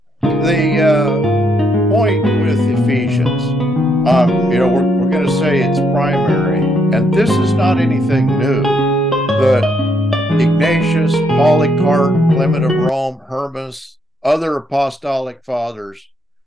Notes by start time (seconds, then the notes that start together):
0.23 C#3 G#3 D#4 F4 A#4
0.58 D#4
0.72 G#3
1.08 A#4
1.23 G#2 F4
1.59 D#4
1.74 G#3
2.08 A#4
2.23 G#2 G#3 B3 F#4 B4
2.59 B3
2.74 A#2
3.08 B2
3.25 C#3 B4
3.60 B3
3.76 D#3
4.11 F3
4.27 F#3 C#4 F4 A#4
4.61 F4
4.75 C#4
5.12 A#4
5.27 C#3 A#4
5.61 F4
5.77 C#4
6.13 G#4
6.27 D#3 F#3 C#4 F#4 A#4
6.62 C#4
6.76 F#3
7.13 A#4
7.27 G#2 G#3 C4 F#4 C5
7.62 C4
7.77 A#2
8.12 C3
8.28 C#3 G#4
8.65 G#4
8.79 C#4
9.12 C5
9.29 G#2 C#5
9.63 D#5
9.79 C#4
10.13 D5
10.30 E3 G#3 D4 G#4
10.63 B4
10.80 G#3 G#4
11.14 A#4
11.29 B2 G#4
11.80 F#3
12.15 E3
12.29 D#3 F#3 F#4 A#4
12.70 F#4
12.80 F#3